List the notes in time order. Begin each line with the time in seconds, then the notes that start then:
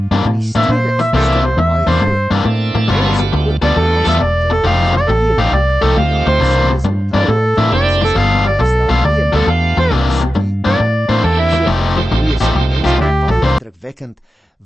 0.11 G2 C3 E3 A#3 D4
0.25 A2, muted overdriven electric guitar stroke
0.55 A2 C3 E3 A#3 D4 E5
0.69 A#2 C5, muted overdriven electric guitar stroke
0.99 E5, muted overdriven electric guitar stroke
1.13 C2 C3 E3 A#3 C4 D4 E4 G4 A4 C5 E5
1.43 C5, muted overdriven electric guitar stroke
1.57 E2 E5, muted overdriven electric guitar stroke
1.87 E2 C3 E3 A#3 D4 C5
2.01 G2, muted overdriven electric guitar stroke
2.31 G2 C3 E3 A#3 D4
2.45 A2 A#3 C4 D4 E4 A4, muted overdriven electric guitar stroke
2.75 A2, muted overdriven electric guitar stroke
2.88 G1 G3 G#3 A#3 B3 C#4 E4 F4 F#4 A4
3.18 A3 B3 D4 F4 G4, muted overdriven electric guitar stroke
3.33 D2, muted overdriven electric guitar stroke
3.61 D2 G3 A3 B3 D4 F4 G4 A4 D5
3.76 E2 A4, muted overdriven electric guitar stroke
4.05 E2 G3 B3 F4 A4 E5
4.20 E1 D5, muted overdriven electric guitar stroke
4.50 A4, muted overdriven electric guitar stroke
4.64 F1 F3 A3 D#4 G4 F5
4.94 D5, muted overdriven electric guitar stroke
5.08 A1 A4, muted overdriven electric guitar stroke
5.37 A1 F3 A3 D#4 G4 F5
5.52 C2 D5, muted overdriven electric guitar stroke
5.82 C2 F3 A3 D#4 G4 A4
5.95 D2 A3 C4 D#4 F4 G4 F5, muted overdriven electric guitar stroke
6.26 D2 C5, muted overdriven electric guitar stroke
6.40 C2 C3 E3 A#3 D4
6.70 muted overdriven electric guitar stroke
6.84 G2, muted overdriven electric guitar stroke
7.14 G2 C3 E3 A#3 D4 D5
7.28 A2 A4, muted overdriven electric guitar stroke
7.58 A2 C3 E3 A#3 D4 E5
7.72 F1 A#3 C4 D4 E4 G4 D5, muted overdriven electric guitar stroke
8.01 A4, muted overdriven electric guitar stroke
8.15 G1 G3 B3 F4 A4 F5
8.45 D5, muted overdriven electric guitar stroke
8.59 B1 A4, muted overdriven electric guitar stroke
8.89 B1 G3 B3 F4 A4 F5
9.04 D2 D5, muted overdriven electric guitar stroke
9.33 D2 G3 B3 F4 A4
9.47 E2 A3 B3 D4 F4 G4 F5, muted overdriven electric guitar stroke
9.77 E2 C5, muted overdriven electric guitar stroke
9.91 C2 C3 E3 A#3 D4
10.21 muted overdriven electric guitar stroke
10.35 G2, muted overdriven electric guitar stroke
10.64 G2 C3 E3 A#3 D4 D5
10.79 A2, muted overdriven electric guitar stroke
11.09 A2 C3 E3 A#3 D4 C5
11.23 E2 A#3 C4 D4 E4 G4 A4, muted overdriven electric guitar stroke
11.39 E4
11.53 muted overdriven electric guitar stroke
11.67 F1 F3 A3 D#4 G4
11.97 A3 C4 D#4 F4 G4, muted overdriven electric guitar stroke
12.11 A1, muted overdriven electric guitar stroke
12.41 A1 F3 A3 C4 D#4 F4 G4
12.55 C2, muted overdriven electric guitar stroke
12.84 C2 F3 A3 D#4 F4 G4
12.98 D2 D4 E4 G4, muted overdriven electric guitar stroke
13.28 A#1 A4, muted overdriven electric guitar stroke
13.42 C2 C3 E3 A#3 D4 C5